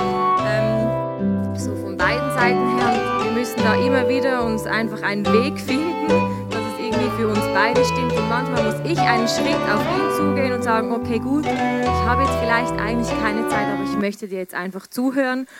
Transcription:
0.00 0.34 D3 medium
0.00 0.29 G3 soft
0.00 0.33 A3 medium
0.00 0.28 F#4 soft
0.00 0.35 F#4 medium
0.00 0.29 B4 medium
0.36 0.89 C2 medium
0.36 1.16 C3 medium
0.36 1.55 G3 medium
0.36 1.56 E4 medium
0.79 1.43 B3 medium
0.79 1.43 C4 soft
0.79 1.43 E4 medium
1.18 1.70 G2 medium
1.18 1.97 G3 medium
1.59 1.91 B3 medium
1.59 1.91 C4 soft
1.59 1.91 E4 medium
1.99 2.50 D2 medium
1.99 2.76 D3 medium
1.99 2.36 G3 medium
1.99 2.40 D4 medium
2.38 3.03 G3 medium
2.38 2.75 A3 medium
2.38 2.78 A3 medium
2.38 3.02 D4 soft
2.38 2.80 F#4 medium
2.78 3.31 A1 medium
2.78 3.16 A3 medium
2.78 2.81 D4 medium
2.78 2.83 G4 loud
2.84 2.91 A3 medium
2.84 2.93 F#4 medium
2.92 3.17 B3 medium
2.92 3.18 G4 medium
3.17 3.50 A3 medium
3.17 3.56 C4 medium
3.17 3.50 D4 soft
3.17 3.50 G4 medium
3.21 3.59 A4 medium
3.58 4.12 G1 medium
3.58 4.38 G3 medium
3.58 4.78 D4 medium
3.58 4.79 B4 medium
3.98 4.65 E4 soft
3.98 4.65 G4 soft
3.98 4.65 B4 medium
4.39 4.95 D2 medium
4.39 5.21 D3 medium
4.81 5.15 E4 soft
4.81 5.16 G4 soft
4.81 5.16 B4 soft
5.24 5.79 G1 medium
5.24 6.06 G3 medium
5.24 5.36 C4 medium
5.24 5.37 G4 medium
5.65 6.33 C4 medium
5.65 6.06 C4 medium
5.65 6.32 D4 soft
5.65 6.33 G4 soft
5.65 6.06 A4 medium
6.07 6.62 G#1 medium
6.07 6.88 G3 medium
6.07 6.20 D4 medium
6.07 6.21 B4 loud
6.49 6.89 C4 medium
6.49 6.83 D4 soft
6.49 6.83 G4 soft
6.49 6.93 A4 medium
6.49 6.83 C5 medium
6.91 7.45 A1 medium
6.91 7.71 A3 medium
6.91 7.30 C#4 medium
6.91 7.31 G4 medium
7.31 7.72 C#4 medium
7.31 7.98 G4 medium
7.31 7.98 A4 soft
7.31 7.75 A4 medium
7.31 7.98 C#5 medium
7.72 8.27 E2 medium
7.72 8.52 E3 medium
7.72 8.06 E4 medium
7.72 8.08 B4 loud
8.10 8.15 D4 medium
8.10 8.16 B4 medium
8.14 8.53 C#4 medium
8.14 8.47 G4 soft
8.14 8.47 A4 soft
8.14 8.57 A4 medium
8.14 8.47 C#5 medium
8.54 9.08 D2 loud
8.54 9.33 D3 medium
8.54 8.67 F#3 medium
8.54 8.68 D4 loud
8.94 9.15 A3 medium
8.94 9.60 C4 medium
8.94 9.60 D4 soft
8.94 9.61 F#4 medium
8.94 9.18 F#4 medium
9.16 9.35 G3 medium
9.16 9.38 E4 medium
9.35 9.90 D2 medium
9.35 9.43 F#3 medium
9.35 10.16 A3 medium
9.35 9.44 D4 medium
9.44 9.50 G3 medium
9.44 9.51 E4 medium
9.50 9.76 F#3 medium
9.50 9.79 D4 medium
9.76 10.10 C3 medium
9.76 11.39 B3 medium
9.76 10.10 D4 soft
9.76 11.41 G4 medium
9.76 10.10 F#5 medium
10.19 10.73 G1 medium
10.19 11.00 G3 medium
10.61 11.28 G4 soft
10.61 11.28 B4 medium
10.61 11.27 F#5 medium
11.01 11.56 F#1 medium
11.01 11.82 D3 medium
11.43 11.49 D3 medium
11.43 11.51 B3 medium
11.43 11.77 F#4 soft
11.43 11.78 G4 soft
11.43 11.78 B4 soft
11.49 11.55 E3 soft
11.49 11.58 C4 medium
11.56 11.82 D3 medium
11.56 11.84 B3 medium
11.83 12.40 E1 medium
11.83 12.67 E3 medium
11.83 12.22 B3 medium
11.83 12.27 F#4 medium
12.25 13.05 G3 medium
12.25 12.67 B3 medium
12.25 13.10 E4 medium
12.68 13.22 B1 medium
12.68 13.08 E3 medium
13.07 13.47 F#3 medium
13.07 13.50 B3 soft
13.07 13.53 D4 medium
13.50 14.01 C#2 medium
13.50 14.01 C#3 medium
13.50 14.01 F3 medium
13.50 14.01 C#4 medium
13.92 14.01 G#3 soft

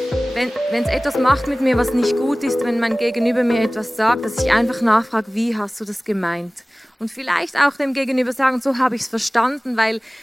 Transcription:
0.00 downlifter medium
0.11 0.32 C4 medium
0.11 0.32 E4 medium
0.11 0.32 A4 medium
0.11 0.32 B4 medium
0.11 0.22 C5 medium
0.11 kick medium
0.56 0.66 D5 medium
0.56 cross-stick medium
0.85 0.95 E5 medium
0.85 kick medium
1.14 1.35 C4 medium
1.14 1.35 E4 medium
1.14 1.35 A4 medium
1.14 1.35 B4 medium
1.14 1.24 C5 medium
1.29 kick medium
1.44 cross-stick medium
1.73 2.00 C4 medium
1.73 2.00 E4 medium
1.73 1.83 A4 medium
1.73 2.01 A4 medium
1.73 2.01 B4 medium
1.73 kick loud
1.88 cross-stick medium
2.03 2.43 B3 medium
2.03 2.43 E4 medium
2.03 2.23 G#4 loud
2.03 2.44 G#4 medium
2.03 2.44 B4 loud
2.47 2.67 B3 medium
2.47 2.67 E4 medium
2.47 2.67 G#4 medium
2.47 2.57 B4 medium
2.47 2.67 B4 medium
2.61 cross-stick medium
2.91 3.01 D5 medium
2.91 cross-stick medium
3.21 3.30 E5 medium
3.50 3.70 B3 medium
3.50 3.70 E4 medium
3.50 3.70 G#4 medium
3.50 3.60 B4 medium
3.50 3.70 B4 medium
3.65 cross-stick loud
4.08 4.36 B3 medium
4.08 4.36 E4 medium
4.08 4.36 G#4 medium
4.08 4.36 B4 medium
4.23 cross-stick medium
4.37 8.19 C4 medium
4.37 8.19 E4 medium
4.37 8.19 A4 medium
4.37 6.11 C5 medium
4.37 8.20 C5 medium
4.37 kick medium
4.37 crash medium

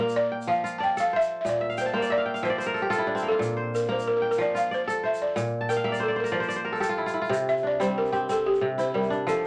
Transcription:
0.00 0.53 A#2 medium
0.00 1.03 A#3 medium
0.00 0.20 F4 medium
0.00 0.17 A#4 medium
0.00 0.85 C5 medium
0.09 shaker soft
0.16 0.50 D5 medium
0.32 1.25 G5 medium
0.41 shaker soft
0.47 1.51 F3 medium
0.47 0.78 F5 loud
0.64 1.67 F4 medium
0.64 shaker medium
0.78 1.91 D5 medium
0.78 0.82 A5 medium
0.78 shaker soft
0.83 0.90 G5 medium
0.97 1.51 A4 medium
0.97 1.15 F5 medium
0.97 shaker medium
1.13 1.94 C5 medium
1.13 1.40 E5 loud
1.21 shaker soft
1.41 2.49 A#2 medium
1.41 1.47 E5 medium
1.46 1.81 D5 medium
1.46 shaker medium
1.61 2.10 E5 medium
1.70 2.16 F5 medium
1.70 shaker soft
1.78 1.97 C5 medium
1.78 2.25 G5 medium
1.78 shaker medium
1.86 2.72 A5 medium
1.94 2.80 A#3 medium
1.94 2.03 A#4 medium
1.94 2.58 C5 medium
2.02 2.49 D5 medium
2.02 shaker soft
2.10 2.45 D5 medium
2.10 2.40 E5 medium
2.18 2.34 F5 medium
2.26 3.19 G5 medium
2.34 3.04 F5 medium
2.34 shaker soft
2.43 3.47 F3 medium
2.43 3.28 C5 loud
2.43 2.96 E5 medium
2.50 3.61 D5 medium
2.58 3.56 C5 medium
2.58 shaker medium
2.66 2.96 A#4 medium
2.74 2.90 A4 medium
2.74 shaker soft
2.82 4.23 G4 medium
2.90 3.31 F4 medium
2.90 3.29 A4 medium
2.90 shaker medium
2.98 3.38 E4 medium
3.07 4.75 D4 medium
3.15 4.95 C4 medium
3.15 shaker soft
3.23 3.88 A#3 medium
3.28 4.54 F4 medium
3.28 3.77 A4 medium
3.39 4.44 A#2 medium
3.39 shaker medium
3.57 4.75 C5 medium
3.75 3.82 A#4 medium
3.75 shaker medium
3.89 4.94 A#3 medium
3.89 4.08 C5 medium
3.99 shaker soft
4.08 4.15 A#4 medium
4.17 4.28 A#4 medium
4.22 5.15 G5 medium
4.31 4.41 A#4 medium
4.31 shaker soft
4.38 5.42 F3 medium
4.38 4.56 D5 medium
4.55 5.90 F4 medium
4.55 4.73 F5 medium
4.55 shaker medium
4.71 5.03 C5 medium
4.71 5.82 D5 medium
4.71 shaker soft
4.88 5.42 A4 medium
4.88 shaker medium
5.03 5.99 C5 medium
5.03 5.22 E5 medium
5.14 shaker soft
5.22 5.71 D5 medium
5.36 6.39 A#2 medium
5.36 shaker medium
5.46 shaker soft
5.61 5.90 A5 medium
5.69 6.03 A#4 medium
5.69 6.62 G5 medium
5.69 shaker medium
5.77 6.76 F5 medium
5.84 6.79 A#3 medium
5.84 6.38 E5 medium
5.92 6.08 D5 medium
5.92 shaker soft
6.00 6.10 A4 medium
6.00 6.16 C5 medium
6.08 6.31 D5 medium
6.16 6.34 A#4 medium
6.16 6.40 C5 medium
6.24 6.64 A#4 medium
6.24 shaker soft
6.32 7.37 F3 medium
6.32 7.12 C5 medium
6.32 6.48 D5 medium
6.40 6.56 C5 medium
6.40 shaker soft
6.48 7.59 D5 medium
6.48 shaker medium
6.56 7.75 C5 medium
6.65 6.87 A#4 medium
6.73 6.80 A4 medium
6.73 shaker soft
6.80 8.12 G4 medium
6.80 8.13 A4 medium
6.80 shaker medium
6.89 7.06 F4 medium
6.98 7.13 E4 medium
7.06 7.21 F4 medium
7.06 shaker medium
7.14 8.70 E4 medium
7.22 8.73 F4 medium
7.22 shaker soft
7.30 8.60 C3 medium
7.30 shaker medium
7.49 7.56 E5 loud
7.49 shaker soft
7.57 shaker soft
7.63 9.10 D4 medium
7.63 7.74 D5 loud
7.80 8.93 G3 medium
7.80 8.12 C4 medium
7.80 7.98 C5 medium
7.80 shaker medium
7.98 8.28 A#4 loud
8.06 shaker soft
8.12 8.29 C4 medium
8.12 9.46 G4 medium
8.12 shaker soft
8.29 9.46 C4 medium
8.29 8.47 A4 medium
8.29 shaker medium
8.46 8.76 G4 medium
8.54 shaker soft
8.61 9.32 C3 medium
8.78 9.33 E4 medium
8.78 8.86 C5 medium
8.78 shaker medium
8.94 9.32 G3 medium
8.94 9.28 A#4 medium
9.03 shaker soft
9.10 9.46 D4 medium
9.10 shaker soft
9.27 9.46 F3 medium
9.27 9.44 A4 medium
9.27 shaker medium

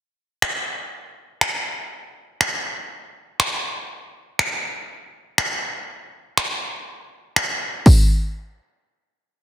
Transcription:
0.42 finger snap loud
1.41 finger snap loud
2.41 finger snap loud
3.40 finger snap loud
4.39 finger snap medium
5.38 finger snap loud
6.37 finger snap loud
7.36 finger snap loud
7.86 kick loud
7.86 open hi-hat medium

